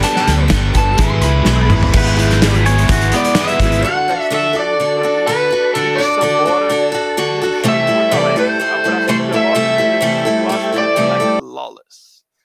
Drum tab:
CC |----------------|x---------------|----------------|----------------|
HH |x-x-x-x-x-x-----|-xxxxxxxxxxxxxxx|----------------|----------------|
SD |-oo-o-------o---|---oo-------o---|----------------|----------------|
T2 |--------------o-|----------------|----------------|----------------|
FT |---------------o|----------------|----------------|----------------|
BD |----o-o-o-------|o-------o-----o-|----------------|----------------|

CC |----------------|----------------|
HH |----------------|----------------|
SD |----------------|----------------|
T2 |----------------|----------------|
FT |----------------|----------------|
BD |----------------|----------------|